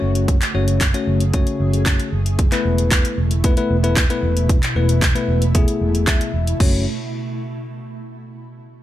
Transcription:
0.00 0.39 F#1 medium
0.00 2.35 C#3 medium
0.00 0.35 A3 medium
0.00 6.56 A3 medium
0.00 0.36 C#4 medium
0.00 0.26 F#4 medium
0.00 0.36 F#4 medium
0.00 0.36 C#5 medium
0.15 closed hi-hat medium
0.28 2.37 G#4 medium
0.28 kick loud
0.28 closed hi-hat medium
0.42 clap medium
0.42 closed hi-hat medium
0.54 0.92 F#1 loud
0.54 0.83 A3 medium
0.54 0.83 C#4 medium
0.54 0.83 F#4 medium
0.54 0.83 C#5 medium
0.68 closed hi-hat medium
0.81 kick loud
0.81 clap loud
0.81 closed hi-hat medium
0.94 1.22 A3 medium
0.94 1.22 C#4 medium
0.94 1.22 F#4 medium
0.94 1.22 C#5 medium
0.94 closed hi-hat medium
1.07 1.44 F#1 medium
1.20 closed hi-hat medium
1.33 2.08 A3 medium
1.33 2.08 C#4 medium
1.33 2.09 F#4 medium
1.33 2.09 C#5 medium
1.33 kick loud
1.33 closed hi-hat medium
1.47 closed hi-hat soft
1.60 1.97 F#1 medium
1.74 closed hi-hat soft
1.86 kick loud
1.86 clap loud
1.86 closed hi-hat medium
2.00 closed hi-hat medium
2.12 2.49 F#1 medium
2.26 closed hi-hat soft
2.39 6.56 B2 medium
2.39 6.56 E4 medium
2.39 kick loud
2.39 closed hi-hat medium
2.52 3.17 A3 medium
2.52 3.18 B3 medium
2.52 3.18 E4 medium
2.52 3.18 B4 loud
2.52 clap medium
2.52 closed hi-hat medium
2.65 3.02 E1 loud
2.78 closed hi-hat medium
2.91 kick loud
2.91 clap loud
2.91 closed hi-hat medium
3.05 closed hi-hat medium
3.18 3.55 E1 medium
3.31 closed hi-hat medium
3.44 3.53 A3 medium
3.44 3.53 B3 medium
3.44 3.54 E4 medium
3.44 3.54 B4 loud
3.44 kick loud
3.44 closed hi-hat medium
3.57 3.76 A3 medium
3.57 3.76 B3 medium
3.57 3.76 E4 medium
3.57 3.76 B4 loud
3.57 closed hi-hat soft
3.70 4.07 E1 medium
3.83 4.02 A3 medium
3.83 4.02 B3 medium
3.83 4.02 E4 medium
3.83 4.02 B4 loud
3.83 closed hi-hat soft
3.97 kick loud
3.97 clap loud
3.97 closed hi-hat medium
4.10 4.57 A3 medium
4.10 4.57 B3 medium
4.10 4.57 E4 medium
4.10 4.57 B4 loud
4.10 closed hi-hat medium
4.23 4.60 E1 medium
4.37 closed hi-hat soft
4.49 kick loud
4.49 closed hi-hat medium
4.63 clap medium
4.63 closed hi-hat medium
4.75 5.13 E1 loud
4.75 5.04 A3 medium
4.75 5.04 B3 medium
4.75 5.04 E4 medium
4.75 5.04 B4 medium
4.89 closed hi-hat medium
5.02 kick loud
5.02 clap loud
5.02 closed hi-hat medium
5.15 5.43 A3 medium
5.15 5.43 B3 medium
5.15 5.43 E4 medium
5.15 5.43 B4 medium
5.15 closed hi-hat soft
5.28 5.65 E1 medium
5.42 closed hi-hat medium
5.54 6.29 A3 medium
5.54 6.29 B3 medium
5.54 6.30 E4 medium
5.54 6.30 G#4 loud
5.54 kick loud
5.54 closed hi-hat medium
5.68 closed hi-hat medium
5.81 6.18 E1 medium
5.95 closed hi-hat soft
6.07 6.56 E5 medium
6.07 kick loud
6.07 clap loud
6.07 closed hi-hat medium
6.21 closed hi-hat medium
6.34 6.52 E1 medium
6.47 closed hi-hat medium
6.60 6.85 F#1 loud
6.60 6.85 A3 medium
6.60 6.85 C#4 medium
6.60 6.85 F#4 medium
6.60 6.84 C#5 medium
6.60 kick loud
6.60 crash medium

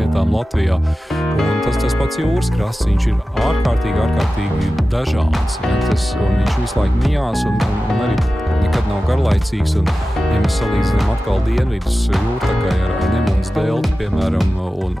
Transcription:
0.00 0.36 D#2 loud
0.54 0.93 D#2 loud
1.10 1.49 D#2 medium
1.10 1.30 A#3 medium
1.10 1.30 D#4 medium
1.10 1.30 F4 medium
1.38 2.17 A#3 medium
1.38 2.17 C#4 medium
1.38 2.17 G#4 medium
1.67 2.06 A#1 medium
2.24 2.62 A#1 loud
2.80 3.19 A#1 loud
3.37 3.76 A#1 medium
3.37 3.56 A#3 medium
3.37 3.56 C#4 medium
3.37 3.56 G#4 medium
3.65 4.43 A#3 medium
3.65 4.43 D#4 medium
3.65 4.43 F#4 medium
3.65 kick loud
3.93 4.32 D#2 medium
4.21 kick loud
4.21 snare medium
4.21 clap loud
4.50 4.89 D#2 loud
4.79 kick loud
5.07 5.45 D#2 loud
5.35 kick loud
5.35 snare medium
5.35 clap loud
5.63 6.02 B1 medium
5.63 6.54 B3 medium
5.63 6.54 D#4 medium
5.63 6.54 F#4 loud
5.92 kick loud
6.20 6.59 B1 medium
6.48 kick loud
6.48 snare medium
6.48 clap loud
6.76 7.15 B1 loud
7.05 kick loud
7.33 7.72 B1 loud
7.33 7.59 G#5 medium
7.61 8.14 F#5 medium
7.61 kick loud
7.61 snare medium
7.61 clap loud
7.89 8.28 B1 medium
7.89 8.09 B3 medium
7.89 8.09 D#4 medium
7.89 8.09 F#4 medium
8.18 8.96 A#3 medium
8.18 8.96 D#4 medium
8.18 8.96 F#4 medium
8.18 kick loud
8.46 8.85 D#2 medium
8.74 kick loud
8.74 snare medium
8.74 clap loud
9.03 9.42 D#2 loud
9.31 kick loud
9.60 9.98 D#2 loud
9.88 kick loud
9.88 snare medium
9.88 clap loud
10.16 10.55 D#2 medium
10.16 10.35 A#3 medium
10.16 10.36 D#4 medium
10.16 10.36 F#4 loud
10.44 11.22 A#3 medium
10.44 11.22 C#4 medium
10.44 11.22 G#4 medium
10.44 kick loud
10.73 11.11 A#1 medium
11.01 kick loud
11.01 snare medium
11.01 clap loud
11.29 11.68 A#1 loud
11.58 kick loud
11.86 12.25 A#1 loud
12.14 kick loud
12.14 snare medium
12.14 clap loud
12.42 12.62 A#1 medium
12.42 12.62 A#3 medium
12.42 12.62 C#4 medium
12.42 12.62 G#4 medium
12.42 clap medium
12.71 13.49 C#4 medium
12.71 13.49 D#4 medium
12.71 13.49 F#4 medium
12.71 kick loud
12.71 snare medium
12.99 13.38 D#2 medium
13.27 kick loud
13.27 snare medium
13.56 13.94 D#3 medium
13.84 kick loud
13.84 snare medium
14.12 14.51 D#2 medium
14.41 kick loud
14.41 snare medium

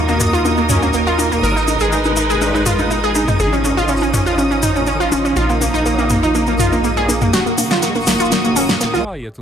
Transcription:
0.00 1.41 D#2 medium
0.00 1.41 D#3 medium
0.00 5.33 D#4 medium
0.00 1.41 F#4 medium
0.00 3.36 A#4 medium
0.00 7.32 D#6 medium
0.08 0.16 A#3 medium
0.08 high conga medium
0.08 cabasa soft
0.20 0.28 A#3 medium
0.20 mid tom medium
0.20 cabasa medium
0.33 0.40 F4 medium
0.33 cabasa soft
0.45 0.53 A#3 medium
0.45 high conga medium
0.45 cabasa medium
0.57 0.65 A#3 medium
0.57 cabasa soft
0.69 0.77 C#4 medium
0.69 mid tom medium
0.69 cabasa medium
0.82 0.90 A#3 medium
0.82 high conga medium
0.82 cabasa soft
0.93 1.02 A#3 medium
0.93 cabasa soft
1.07 1.14 F4 medium
1.07 cabasa soft
1.19 1.27 A#3 medium
1.19 high conga medium
1.19 cabasa medium
1.32 1.39 A#3 medium
1.32 cabasa soft
1.43 3.38 G#1 medium
1.43 3.38 G#3 medium
1.43 1.51 A#4 medium
1.43 3.38 B4 medium
1.43 cabasa soft
1.56 1.63 D#4 medium
1.56 cabasa soft
1.68 1.76 D#4 medium
1.68 high conga medium
1.68 cabasa medium
1.80 1.88 G#4 medium
1.80 cabasa soft
1.92 2.00 D#4 medium
1.92 cabasa soft
2.05 2.12 D#4 medium
2.05 high conga medium
2.05 cabasa soft
2.16 2.25 D#4 medium
2.16 cabasa medium
2.30 2.37 G#4 medium
2.30 cabasa soft
2.41 2.50 D#4 medium
2.41 high conga medium
2.41 cabasa soft
2.54 2.62 D#4 medium
2.54 cabasa soft
2.66 2.74 F4 loud
2.66 mid tom medium
2.66 cabasa medium
2.79 2.86 D#4 medium
2.79 high conga medium
2.79 cabasa soft
2.91 2.99 D#4 medium
2.91 cabasa soft
3.04 3.11 G#4 medium
3.04 cabasa soft
3.15 3.23 D#4 medium
3.15 high conga medium
3.15 cabasa medium
3.28 3.35 D#4 medium
3.28 mid tom medium
3.28 cabasa soft
3.40 5.34 G#1 medium
3.40 7.30 F3 medium
3.40 5.35 C#4 medium
3.40 3.48 G#4 medium
3.40 cabasa medium
3.53 3.60 C#4 medium
3.53 cabasa soft
3.64 3.72 C#4 medium
3.64 high conga medium
3.64 cabasa medium
3.77 3.85 F4 medium
3.77 cabasa soft
3.88 3.97 C#4 medium
3.88 cabasa soft
4.02 4.09 C#4 medium
4.02 high conga medium
4.02 cabasa soft
4.14 4.22 C#4 medium
4.14 mid tom medium
4.14 cabasa medium
4.26 4.34 F4 medium
4.26 cabasa soft
4.38 4.46 C#4 medium
4.38 high conga medium
4.38 cabasa soft
4.51 4.58 C#4 medium
4.51 cabasa soft
4.63 4.71 D#4 loud
4.63 mid tom medium
4.63 cabasa medium
4.76 4.83 C#4 medium
4.76 high conga medium
4.76 cabasa soft
4.87 4.95 C#4 medium
4.87 cabasa medium
5.00 5.07 F4 medium
5.00 cabasa soft
5.12 5.20 C#4 medium
5.12 high conga medium
5.12 cabasa medium
5.25 5.32 C#4 medium
5.25 cabasa soft
5.36 7.31 A#1 medium
5.36 7.31 A#3 medium
5.36 7.31 D#4 medium
5.36 5.45 F4 medium
5.36 cabasa soft
5.50 5.57 A#3 medium
5.50 cabasa soft
5.61 5.69 A#3 medium
5.61 high conga medium
5.61 cabasa medium
5.74 5.81 D#4 medium
5.74 cabasa soft
5.86 5.94 A#3 medium
5.86 cabasa soft
5.99 6.06 A#3 medium
5.99 high conga medium
5.99 cabasa soft
6.10 6.18 A#3 medium
6.10 mid tom medium
6.10 cabasa medium
6.23 6.30 D#4 medium
6.23 cabasa soft
6.35 6.43 A#3 medium
6.35 high conga medium
6.35 cabasa soft
6.47 6.55 A#3 medium
6.47 cabasa soft
6.59 6.67 F4 loud
6.59 mid tom medium
6.59 cabasa medium
6.72 6.80 A#3 medium
6.72 high conga medium
6.72 cabasa soft
6.84 6.92 A#3 medium
6.84 cabasa soft
6.97 7.04 G#4 loud
6.97 cabasa soft
7.09 7.17 A#3 medium
7.09 high conga medium
7.09 cabasa medium
7.21 7.29 A#3 medium
7.21 mid tom medium
7.21 cabasa soft
7.33 9.05 D#2 medium
7.33 9.05 D#3 medium
7.33 9.05 A#3 medium
7.33 9.05 F#4 medium
7.33 7.41 F#4 loud
7.33 9.05 D#6 medium
7.33 snare soft
7.33 closed hi-hat medium
7.33 cabasa medium
7.46 7.53 A#3 medium
7.46 cabasa soft
7.58 7.66 A#3 medium
7.58 closed hi-hat medium
7.58 open hi-hat loud
7.58 high conga medium
7.58 cabasa medium
7.70 7.78 F4 loud
7.70 snare soft
7.70 closed hi-hat medium
7.70 cabasa soft
7.82 7.90 A#3 medium
7.82 snare loud
7.82 closed hi-hat medium
7.82 cabasa soft
7.95 8.03 A#3 medium
7.95 closed hi-hat soft
7.95 high conga medium
7.95 cabasa soft
8.07 8.15 A#3 medium
8.07 snare soft
8.07 closed hi-hat medium
8.07 open hi-hat medium
8.07 cabasa medium
8.20 8.27 F4 medium
8.20 snare soft
8.20 closed hi-hat medium
8.20 cabasa soft
8.32 8.40 A#3 medium
8.32 snare soft
8.32 closed hi-hat medium
8.32 high conga medium
8.32 cabasa soft
8.44 8.52 A#3 medium
8.44 closed hi-hat soft
8.44 cabasa soft
8.56 8.64 C#4 medium
8.56 closed hi-hat medium
8.56 open hi-hat loud
8.56 cabasa medium
8.69 8.76 A#3 medium
8.69 snare soft
8.69 closed hi-hat medium
8.69 high conga medium
8.69 cabasa soft
8.81 8.89 A#3 medium
8.81 snare loud
8.81 closed hi-hat medium
8.81 cabasa soft
8.94 9.01 F4 medium
8.94 snare soft
8.94 cabasa soft

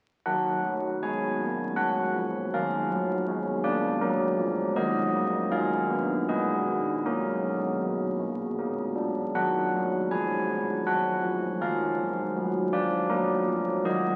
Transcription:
0.26 0.57 D#3 soft
0.26 2.50 A#4 soft
0.26 1.00 F#5 medium
0.63 0.94 F#3 soft
1.03 1.33 G#3 soft
1.03 1.76 G#5 medium
1.40 1.71 A#3 soft
1.76 2.07 F#3 soft
1.76 2.50 F#5 medium
2.15 2.45 F3 soft
2.54 2.84 D#3 medium
2.54 4.00 A#4 soft
2.54 3.61 F5 medium
2.90 3.20 F#3 medium
3.28 3.58 G#3 medium
3.64 3.94 A#3 medium
3.64 4.00 D5 medium
4.01 4.32 F#3 medium
4.01 4.75 A#4 medium
4.38 4.70 F3 medium
4.76 5.08 D#3 medium
4.76 6.25 A#4 soft
4.76 5.50 D#5 medium
5.13 5.45 A#3 medium
5.52 5.83 D#4 medium
5.52 6.26 F5 medium
5.89 6.21 B3 medium
6.28 6.60 G#3 medium
6.28 7.02 B4 soft
6.28 7.03 D#5 medium
6.67 6.98 B3 soft
7.05 7.37 A#3 soft
7.05 8.55 F#4 soft
7.05 8.58 A#4 medium
7.43 7.74 G#3 soft
7.80 8.12 F#3 soft
8.19 8.51 G#3 soft
8.58 8.90 A#3 soft
8.58 9.32 A#4 soft
8.95 9.27 D4 soft
9.35 9.66 D#3 soft
9.35 11.57 A#4 soft
9.35 10.08 F#5 medium
9.73 10.04 F#3 soft
10.11 10.42 F3 soft
10.11 10.83 G#5 medium
10.49 10.79 F#3 soft
10.86 11.16 D#3 soft
10.86 11.58 F#5 medium
11.22 11.53 F3 soft
11.61 11.91 D#3 medium
11.61 13.09 A#4 soft
11.61 12.69 F5 medium
11.98 12.28 F3 medium
12.36 12.66 F#3 medium
12.73 13.03 F3 medium
12.73 13.09 D5 medium
13.10 13.41 F#3 medium
13.10 13.84 A#4 medium
13.48 13.79 F3 medium
13.85 14.16 D#3 medium
13.85 14.16 A#4 soft
13.85 14.16 D#5 medium

